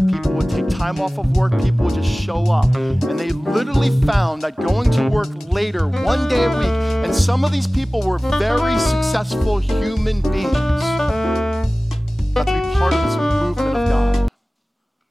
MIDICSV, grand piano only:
0, 0, Header, 1, 2, 480
1, 0, Start_track
1, 0, Tempo, 278164
1, 1843, Time_signature, 4, 2, 24, 8
1, 24645, End_track
2, 0, Start_track
2, 0, Title_t, "Grand piano"
2, 0, Program_c, 0, 0
2, 410, Note_on_c, 0, 54, 53
2, 421, Note_on_c, 0, 58, 52
2, 424, Note_on_c, 0, 61, 52
2, 426, Note_on_c, 0, 63, 50
2, 432, Note_on_c, 0, 65, 62
2, 866, Note_off_c, 0, 54, 0
2, 872, Note_off_c, 0, 58, 0
2, 875, Note_off_c, 0, 61, 0
2, 876, Note_off_c, 0, 63, 0
2, 879, Note_off_c, 0, 65, 0
2, 892, Note_on_c, 0, 54, 53
2, 898, Note_on_c, 0, 58, 47
2, 903, Note_on_c, 0, 60, 50
2, 909, Note_on_c, 0, 63, 47
2, 918, Note_on_c, 0, 65, 57
2, 1150, Note_off_c, 0, 54, 0
2, 1153, Note_off_c, 0, 58, 0
2, 1155, Note_off_c, 0, 60, 0
2, 1159, Note_off_c, 0, 63, 0
2, 1163, Note_off_c, 0, 65, 0
2, 2606, Note_on_c, 0, 56, 55
2, 2616, Note_on_c, 0, 58, 53
2, 2619, Note_on_c, 0, 61, 52
2, 2622, Note_on_c, 0, 63, 53
2, 2630, Note_on_c, 0, 65, 61
2, 2779, Note_off_c, 0, 56, 0
2, 2784, Note_off_c, 0, 58, 0
2, 2785, Note_off_c, 0, 61, 0
2, 2787, Note_off_c, 0, 63, 0
2, 2791, Note_off_c, 0, 65, 0
2, 3083, Note_on_c, 0, 56, 55
2, 3086, Note_on_c, 0, 61, 47
2, 3089, Note_on_c, 0, 58, 50
2, 3095, Note_on_c, 0, 63, 50
2, 3103, Note_on_c, 0, 65, 58
2, 3717, Note_off_c, 0, 56, 0
2, 3719, Note_off_c, 0, 61, 0
2, 3720, Note_off_c, 0, 58, 0
2, 3724, Note_off_c, 0, 63, 0
2, 3727, Note_off_c, 0, 65, 0
2, 5205, Note_on_c, 0, 57, 59
2, 5206, Note_on_c, 0, 60, 53
2, 5209, Note_on_c, 0, 62, 55
2, 5209, Note_on_c, 0, 63, 50
2, 5222, Note_on_c, 0, 66, 65
2, 5462, Note_off_c, 0, 57, 0
2, 5463, Note_off_c, 0, 60, 0
2, 5464, Note_off_c, 0, 62, 0
2, 5465, Note_off_c, 0, 63, 0
2, 5471, Note_off_c, 0, 66, 0
2, 5959, Note_on_c, 0, 55, 64
2, 5965, Note_on_c, 0, 58, 58
2, 5971, Note_on_c, 0, 62, 59
2, 5981, Note_on_c, 0, 65, 61
2, 5982, Note_on_c, 0, 67, 72
2, 6132, Note_off_c, 0, 55, 0
2, 6135, Note_off_c, 0, 58, 0
2, 6138, Note_off_c, 0, 62, 0
2, 6143, Note_off_c, 0, 65, 0
2, 6144, Note_off_c, 0, 67, 0
2, 6470, Note_on_c, 0, 55, 63
2, 6473, Note_on_c, 0, 62, 56
2, 6475, Note_on_c, 0, 65, 54
2, 6476, Note_on_c, 0, 58, 55
2, 6486, Note_on_c, 0, 70, 69
2, 6627, Note_off_c, 0, 55, 0
2, 6628, Note_off_c, 0, 62, 0
2, 6630, Note_off_c, 0, 58, 0
2, 6630, Note_off_c, 0, 65, 0
2, 6635, Note_off_c, 0, 70, 0
2, 7897, Note_on_c, 0, 60, 54
2, 7898, Note_on_c, 0, 56, 61
2, 7900, Note_on_c, 0, 63, 54
2, 7914, Note_on_c, 0, 65, 52
2, 7915, Note_on_c, 0, 67, 65
2, 8059, Note_off_c, 0, 56, 0
2, 8059, Note_off_c, 0, 60, 0
2, 8060, Note_off_c, 0, 63, 0
2, 8067, Note_off_c, 0, 65, 0
2, 8068, Note_off_c, 0, 67, 0
2, 8368, Note_on_c, 0, 57, 59
2, 8377, Note_on_c, 0, 60, 56
2, 8381, Note_on_c, 0, 62, 58
2, 8386, Note_on_c, 0, 63, 55
2, 8392, Note_on_c, 0, 69, 70
2, 8534, Note_off_c, 0, 57, 0
2, 8538, Note_off_c, 0, 60, 0
2, 8540, Note_off_c, 0, 62, 0
2, 8543, Note_off_c, 0, 63, 0
2, 8546, Note_off_c, 0, 69, 0
2, 10956, Note_on_c, 0, 57, 56
2, 10959, Note_on_c, 0, 59, 52
2, 10966, Note_on_c, 0, 66, 60
2, 10967, Note_on_c, 0, 62, 54
2, 11215, Note_off_c, 0, 57, 0
2, 11216, Note_off_c, 0, 59, 0
2, 11220, Note_off_c, 0, 62, 0
2, 11220, Note_off_c, 0, 66, 0
2, 12213, Note_on_c, 0, 55, 67
2, 12223, Note_on_c, 0, 58, 60
2, 12232, Note_on_c, 0, 61, 64
2, 12236, Note_on_c, 0, 64, 72
2, 12377, Note_off_c, 0, 55, 0
2, 12382, Note_off_c, 0, 58, 0
2, 12386, Note_off_c, 0, 61, 0
2, 12389, Note_off_c, 0, 64, 0
2, 15091, Note_on_c, 0, 57, 58
2, 15103, Note_on_c, 0, 60, 53
2, 15106, Note_on_c, 0, 63, 56
2, 15112, Note_on_c, 0, 66, 66
2, 15257, Note_off_c, 0, 57, 0
2, 15263, Note_off_c, 0, 60, 0
2, 15265, Note_off_c, 0, 63, 0
2, 15267, Note_off_c, 0, 66, 0
2, 16054, Note_on_c, 0, 57, 65
2, 16059, Note_on_c, 0, 60, 58
2, 16066, Note_on_c, 0, 63, 58
2, 16071, Note_on_c, 0, 66, 66
2, 16219, Note_off_c, 0, 57, 0
2, 16222, Note_off_c, 0, 60, 0
2, 16225, Note_off_c, 0, 63, 0
2, 16228, Note_off_c, 0, 66, 0
2, 16715, Note_on_c, 0, 57, 60
2, 16725, Note_on_c, 0, 60, 55
2, 16727, Note_on_c, 0, 63, 55
2, 16733, Note_on_c, 0, 69, 68
2, 16977, Note_off_c, 0, 57, 0
2, 16982, Note_off_c, 0, 60, 0
2, 16983, Note_off_c, 0, 63, 0
2, 16986, Note_off_c, 0, 69, 0
2, 17667, Note_on_c, 0, 55, 65
2, 17673, Note_on_c, 0, 59, 57
2, 17674, Note_on_c, 0, 62, 61
2, 17674, Note_on_c, 0, 66, 73
2, 17933, Note_off_c, 0, 55, 0
2, 17936, Note_off_c, 0, 59, 0
2, 17937, Note_off_c, 0, 62, 0
2, 17937, Note_off_c, 0, 66, 0
2, 19392, Note_on_c, 0, 57, 70
2, 19399, Note_on_c, 0, 60, 57
2, 19405, Note_on_c, 0, 64, 61
2, 19409, Note_on_c, 0, 66, 72
2, 19569, Note_off_c, 0, 57, 0
2, 19573, Note_off_c, 0, 60, 0
2, 19576, Note_off_c, 0, 64, 0
2, 19578, Note_off_c, 0, 66, 0
2, 22479, Note_on_c, 0, 57, 57
2, 22484, Note_on_c, 0, 59, 52
2, 22493, Note_on_c, 0, 62, 53
2, 22495, Note_on_c, 0, 66, 62
2, 22742, Note_off_c, 0, 57, 0
2, 22744, Note_off_c, 0, 59, 0
2, 22749, Note_off_c, 0, 62, 0
2, 22750, Note_off_c, 0, 66, 0
2, 24645, End_track
0, 0, End_of_file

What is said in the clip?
People would take time off of work. People would just show up. And they literally found that going to work later, one day a week, and some of these people were very successful human beings, got to be part of this movement of God.